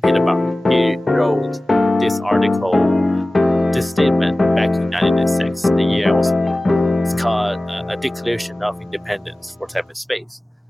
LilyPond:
\new Staff \with { instrumentName = "Grand piano" } { \time 4/4 \key f \major \tempo 4 = 145 << { r1 | r1 | r1 | r2. e''8 g''8 |
r1 | r1 | } \\ { <f c' e' g' a'>4 r8 <f c' e' g' a'>8 r8 <d c' eis' fis' ais'>4 r8 | <g, bes d' f' a'>4 r8 <g, bes d' f' a'>8 r8 <ges, bes des' ees' fes' aes'>4 r8 | <f, a c' e' g'>4 r8 <f, a c' e' g'>8 r8 <f, a c' e' g'>4 r8 | <f, a c' e' g'>4 r8 <f, a c' e' g'>8 r8 <f, a c' e' g'>4 r8 |
<f, a c' e' g'>1~ | <f, a c' e' g'>1 | } >> }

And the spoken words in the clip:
Perry Barlow. He wrote this article, uh, this statement back in 1996, the year I was born. It's called uh, A Declaration of Independence for Cyberspace.